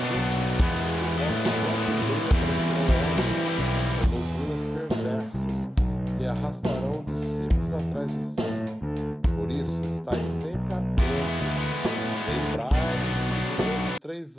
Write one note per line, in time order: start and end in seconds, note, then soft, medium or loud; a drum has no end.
0.00 0.15 B2 medium
0.00 0.59 B2 medium
0.00 0.59 F#3 medium
0.00 ride medium
0.04 0.61 B3 medium
0.04 0.59 D4 loud
0.16 0.57 B1 medium
0.32 ride medium
0.59 1.27 E2 loud
0.59 1.17 E3 loud
0.59 1.16 G#3 loud
0.59 1.18 B3 loud
0.59 1.18 E4 loud
0.59 kick loud
0.59 ride loud
0.89 ride medium
1.17 1.45 E3 medium
1.17 1.45 G#3 medium
1.17 1.46 B3 loud
1.17 1.47 E4 loud
1.17 ride medium
1.30 1.85 A2 medium
1.45 1.74 E3 medium
1.45 1.74 G#3 medium
1.45 1.75 B3 loud
1.45 1.76 E4 medium
1.45 snare loud
1.45 ride loud
1.74 2.32 E3 medium
1.74 2.31 G#3 medium
1.74 2.33 B3 medium
1.74 2.33 E4 medium
1.74 ride medium
1.88 2.02 A2 medium
2.02 2.16 A2 medium
2.02 ride medium
2.31 2.59 E2 loud
2.31 2.88 E3 loud
2.31 2.89 G3 loud
2.31 2.89 C4 loud
2.31 2.90 E4 loud
2.31 kick loud
2.31 ride loud
2.59 2.87 E2 medium
2.59 ride medium
2.88 3.15 E2 medium
2.88 3.17 E3 medium
2.88 3.18 G3 medium
2.88 3.18 C4 medium
2.88 3.19 E4 loud
2.88 kick medium
2.88 ride medium
3.16 3.30 B1 loud
3.16 3.46 E3 medium
3.16 3.47 G3 medium
3.16 3.47 C4 loud
3.16 3.47 E4 loud
3.16 snare loud
3.16 ride loud
3.31 3.58 E3 medium
3.46 4.03 E3 medium
3.46 4.04 G3 medium
3.46 4.04 C4 medium
3.46 4.04 E4 loud
3.46 ride medium
3.58 4.01 B1 medium
3.74 ride medium
4.03 4.45 E2 medium
4.03 kick loud
4.03 crash medium
4.33 closed hi-hat medium
4.47 4.75 D2 medium
4.62 closed hi-hat medium
4.90 5.18 A2 medium
4.90 snare loud
4.90 closed hi-hat medium
5.20 closed hi-hat medium
5.34 5.62 C2 medium
5.49 closed hi-hat medium
5.77 6.18 B1 medium
5.77 kick loud
5.77 closed hi-hat medium
6.07 closed hi-hat medium
6.20 6.48 B1 medium
6.36 closed hi-hat medium
6.63 6.91 B1 medium
6.63 snare loud
6.63 closed hi-hat medium
6.93 closed hi-hat medium
7.07 7.48 D2 medium
7.22 closed hi-hat medium
7.50 7.92 E2 medium
7.50 kick medium
7.50 closed hi-hat medium
7.79 closed hi-hat medium
7.94 8.22 D2 medium
8.08 closed hi-hat medium
8.37 8.65 A2 medium
8.37 snare loud
8.37 closed hi-hat medium
8.67 closed hi-hat medium
8.82 9.09 D2 medium
8.96 closed hi-hat medium
9.24 9.65 E2 medium
9.24 kick loud
9.24 closed hi-hat medium
9.53 closed hi-hat medium
9.68 9.95 E2 medium
9.83 closed hi-hat medium
10.11 10.38 E2 medium
10.11 snare loud
10.11 closed hi-hat medium
10.41 closed hi-hat medium
10.54 10.95 B1 medium
10.70 closed hi-hat medium
10.97 11.39 E2 medium
10.97 11.28 E3 medium
10.97 11.28 G#3 medium
10.97 11.27 B3 medium
10.97 11.27 E4 loud
10.97 kick loud
10.97 closed hi-hat medium
11.28 11.56 E3 medium
11.28 11.56 G#3 medium
11.28 11.57 B3 medium
11.28 11.57 E4 medium
11.28 closed hi-hat medium
11.41 11.69 D2 medium
11.56 11.86 E3 medium
11.56 11.85 G#3 medium
11.56 11.85 B3 medium
11.56 11.84 E4 medium
11.56 closed hi-hat medium
11.84 12.12 A2 medium
11.84 12.14 E3 medium
11.84 12.15 G#3 medium
11.84 12.15 B3 medium
11.84 12.14 E4 medium
11.84 snare loud
11.84 closed hi-hat medium
12.13 12.53 E3 medium
12.13 12.53 G#3 medium
12.13 12.53 B3 medium
12.13 12.53 E4 medium
12.13 closed hi-hat medium
12.28 12.56 D2 medium
12.42 closed hi-hat medium
12.71 13.12 B1 medium
12.71 13.01 B2 medium
12.71 13.02 F#3 medium
12.71 13.01 B3 medium
12.71 13.00 D4 medium
12.71 kick loud
12.71 closed hi-hat medium
13.00 13.30 B2 medium
13.00 13.30 F#3 medium
13.00 13.30 B3 medium
13.00 13.30 D4 medium
13.00 closed hi-hat medium
13.14 13.42 B1 medium
13.30 13.59 B2 medium
13.30 13.59 F#3 medium
13.30 13.59 B3 medium
13.30 13.58 D4 medium
13.30 closed hi-hat medium
13.58 13.86 B1 medium
13.58 13.87 B2 medium
13.58 13.88 F#3 medium
13.58 13.88 B3 medium
13.58 13.88 D4 medium
13.58 snare loud
13.58 closed hi-hat medium
13.88 13.98 B2 medium
13.88 13.98 F#3 medium
13.88 13.98 B3 medium
13.88 13.98 D4 medium
13.88 closed hi-hat medium